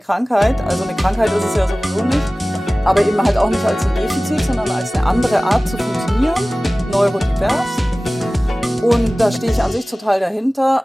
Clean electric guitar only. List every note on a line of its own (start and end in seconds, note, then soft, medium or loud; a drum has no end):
0.41 0.77 F#4 loud
0.41 0.77 A4 loud
0.41 0.78 C#5 loud
0.41 0.78 E5 loud
1.13 muted clean electric guitar stroke soft
1.26 1.48 F#4 medium
1.26 1.48 A4 medium
1.26 1.48 C#5 medium
1.26 1.49 E5 medium
1.69 1.83 F#4 loud
1.69 1.83 A4 medium
1.69 1.84 C#5 medium
1.69 1.84 E5 loud
1.98 muted clean electric guitar stroke soft
2.11 2.26 F#4 medium
2.11 2.26 A4 medium
2.11 2.27 C#5 medium
2.11 2.27 E5 medium
2.39 muted clean electric guitar stroke soft
2.54 muted clean electric guitar stroke medium
2.67 3.04 F#4 loud
2.67 3.04 A4 medium
2.67 3.04 C#5 loud
2.67 3.04 E5 loud
3.39 muted clean electric guitar stroke soft
3.52 3.74 F#4 medium
3.52 3.74 A4 medium
3.52 3.75 C#5 medium
3.52 3.75 E5 loud
3.96 4.09 F#4 loud
3.96 4.10 A4 medium
3.96 4.10 C#5 loud
3.96 4.10 E5 loud
4.24 muted clean electric guitar stroke soft
4.37 4.53 F#4 medium
4.37 4.53 A4 medium
4.37 4.53 C#5 medium
4.37 4.53 E5 loud
4.66 5.46 F#4 loud
4.66 5.46 A4 medium
4.66 5.46 B4 medium
4.66 5.46 E5 loud
5.66 muted clean electric guitar stroke soft
5.79 6.01 F#4 medium
5.79 6.01 A4 medium
5.79 6.01 B4 medium
5.79 6.02 E5 medium
6.22 6.36 F#4 loud
6.22 6.36 A4 loud
6.22 6.36 B4 loud
6.22 6.37 F#5 loud
6.51 muted clean electric guitar stroke soft
6.64 6.79 F#4 medium
6.64 6.80 A4 medium
6.64 6.80 B4 medium
6.64 6.80 E5 loud
6.92 muted clean electric guitar stroke soft
7.07 muted clean electric guitar stroke medium
7.20 7.56 F#4 loud
7.20 7.57 A4 medium
7.20 7.57 B4 medium
7.20 7.57 E5 loud
7.92 muted clean electric guitar stroke soft
8.06 8.27 F#4 medium
8.06 8.28 A4 medium
8.06 8.28 B4 medium
8.06 8.28 E5 loud
8.49 8.62 F#4 loud
8.49 8.62 A4 medium
8.49 8.63 B4 loud
8.49 8.63 C#5 loud
8.77 muted clean electric guitar stroke soft
8.91 9.06 F#4 medium
8.91 9.06 A4 medium
8.91 9.06 B4 medium
8.91 9.06 E5 loud
9.19 muted clean electric guitar stroke soft
9.34 muted clean electric guitar stroke medium
9.48 9.74 F#4 medium
9.48 9.74 A4 medium
9.48 9.74 E5 medium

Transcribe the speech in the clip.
Krankheit. Also eine Krankheit ist es ja sowieso nicht. Aber eben halt auch nicht als ein Defizit, sondern als eine andere Art zu funktionieren. Neurodivers. Und da stehe ich an sich total dahinter.